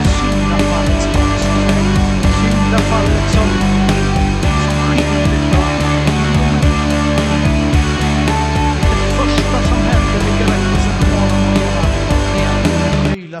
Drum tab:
CC |x-x-x-x-x-x-x-x-|x-x-x-x-x-x-x-x-|x-x-x-x-x-x-x-x-|x-x-x-x-x-x-x-x-|
SD |----o------oo---|----o------oo---|----o------oo-o-|----o------oo---|
BD |o-----o-o-----o-|o-----o-o-----o-|o-----o-o-----o-|o-----o-o-----o-|

CC |x-x-x-x-x-x-x-x-|x-x-x-x-x-x-x---|
SD |----o-------o-o-|----o------oo-oo|
BD |o-----o-o-----o-|o-----o-o-------|